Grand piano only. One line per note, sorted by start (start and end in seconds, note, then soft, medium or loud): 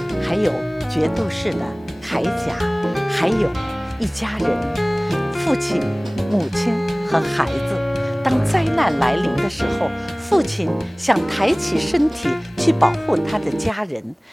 0.10 0.30 D#3 medium
0.10 0.31 G#3 soft
0.10 0.31 C#4 soft
0.10 0.31 F#4 medium
0.10 0.32 A#4 medium
1.03 1.16 F3 medium
1.03 1.16 A3 medium
1.03 1.16 C#4 medium
1.03 1.16 D#4 medium
1.03 1.16 A4 medium
1.52 2.06 F3 medium
1.52 2.07 A3 soft
1.52 2.07 C#4 soft
1.52 2.07 D#4 medium
1.52 2.07 G#4 medium
2.11 2.23 F3 medium
2.11 2.24 A#3 medium
2.11 2.23 D#4 medium
2.11 2.24 G#4 medium
2.11 2.24 C#5 medium
2.83 2.95 F3 medium
2.83 2.95 A#3 medium
2.83 2.95 D#4 medium
2.83 2.95 G#4 medium
2.83 2.95 C5 medium
3.19 3.31 F3 medium
3.19 3.31 A#3 medium
3.19 3.31 D#4 medium
3.19 3.31 G#4 medium
3.19 3.31 A#4 medium
4.39 4.59 F3 medium
4.39 4.59 A#3 medium
4.39 4.60 D#4 medium
4.39 4.60 G#4 medium
4.39 4.60 C5 medium
5.09 5.30 F3 medium
5.09 5.31 A#3 medium
5.09 5.31 D#4 medium
5.09 5.31 G#4 medium
5.09 5.31 C5 medium
5.69 6.15 G#3 medium
5.69 6.15 C#4 medium
5.69 6.16 G4 medium
5.69 6.16 C5 medium
5.69 6.16 D#5 medium
6.16 6.37 G3 medium
6.16 6.37 C4 medium
6.16 6.37 F4 medium
6.16 6.38 A#4 medium
6.16 6.38 C#5 medium
7.11 7.23 D#3 medium
7.11 7.23 G#3 medium
7.11 7.23 C#4 medium
7.11 7.23 G4 medium
7.11 7.23 A#4 medium
8.29 8.50 G#3 medium
8.29 8.51 C#4 medium
8.29 8.51 G4 medium
8.29 8.51 C5 medium
8.29 8.51 D#5 medium
9.23 9.36 G3 medium
9.23 9.36 C4 medium
9.23 9.36 F4 medium
9.23 9.37 A#4 medium
9.23 9.37 C#5 medium
9.60 9.72 G#3 medium
9.60 9.72 C4 medium
9.60 9.73 E4 medium
9.60 9.73 G4 medium
9.60 9.73 A#4 medium
10.31 10.43 G#3 medium
10.31 10.44 C4 medium
10.31 10.44 E4 medium
10.31 10.44 G4 medium
10.31 10.44 A#4 medium
10.66 10.78 F3 medium
10.66 10.78 A#3 medium
10.66 10.78 D#4 medium
10.66 10.79 G#4 medium
10.66 10.79 C5 medium
11.15 11.69 D#3 medium
11.15 11.69 G#3 medium
11.15 11.69 D4 medium
11.15 11.70 G4 medium
11.15 11.70 A#4 medium
11.74 11.86 D#3 medium
11.74 11.86 G#3 medium
11.74 11.86 D4 medium
11.74 11.86 G4 medium
11.74 11.86 A#4 medium
12.57 12.78 G3 medium
12.57 12.78 C4 medium
12.57 12.78 F4 medium
12.57 12.79 A#4 medium
12.57 12.79 D5 medium
13.15 13.49 D#3 medium
13.15 13.49 G#3 medium
13.15 13.49 D4 medium
13.15 13.50 G4 medium
13.15 13.50 A#4 medium
13.52 13.63 D#3 medium
13.52 13.64 G#3 medium
13.52 13.64 D4 medium
13.52 13.64 G4 medium
13.52 13.64 A#4 medium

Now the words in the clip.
还有决斗士的铠甲，还有一家人，父亲、母亲和孩子。当灾难来临的时候，父亲想抬起身体去保护他的家人，